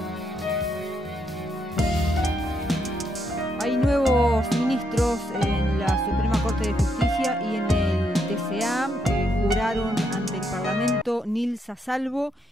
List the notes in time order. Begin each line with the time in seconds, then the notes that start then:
Already playing: D#3 F#3 G#3 F#4 E5
0.41 D#5
1.77 D#2 G3 A#3 D#4 F5, kick, closed hi-hat, crash, impact
1.81 F4 D#5
2.17 F#5
2.24 G5, closed hi-hat
2.48 D2
2.70 snare, closed hi-hat
2.85 closed hi-hat
3.00 closed hi-hat
3.15 open hi-hat
3.30 F5
3.37 D#5
3.61 G4, closed hi-hat
3.83 D2, kick
4.05 D2 F5, closed hi-hat
4.52 snare, closed hi-hat
4.97 kick, open hi-hat
5.34 F#5
5.40 C#2 F3 C#4 F4 C5 G5, kick, closed hi-hat
5.45 D#4 C5
5.87 G#5, kick, closed hi-hat
6.11 C2
6.34 snare, closed hi-hat
6.49 closed hi-hat
6.64 closed hi-hat
6.79 kick, open hi-hat
7.01 F5, kick
7.24 closed hi-hat
7.69 F2 D#5, kick, closed hi-hat
8.15 F3 C#4 D#4 C5, snare, closed hi-hat
8.61 open hi-hat
9.04 F#1 C#3 F#3 A#3 F5, kick, closed hi-hat
9.08 F3 G#4
9.50 F#5, closed hi-hat
9.75 F1
9.97 snare, closed hi-hat
10.12 closed hi-hat
10.28 closed hi-hat
10.43 open hi-hat
10.64 D#5
10.88 closed hi-hat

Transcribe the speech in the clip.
Hay nuevos ministros en la Suprema Corte de Justicia y en el TCA. eh, juraron ante el Parlamento Nilsa Salvo